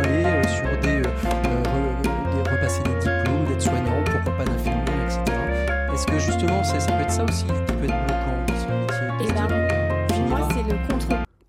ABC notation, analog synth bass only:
X:1
M:4/4
L:1/8
Q:1/4=149
K:Bbm
V:1 name="Analog synth bass" clef=bass
F,,3 C,,3 B,,,2- | B,,,3 F,,3 F,,2- | F,,3 F,,3 B,,,2- | B,,,3 D,,3 F,,2- |
F,,3 F,,3 B,,,2- | B,,,3 B,,3 F,,2- | F,,3 C,,3 B,,,2 |]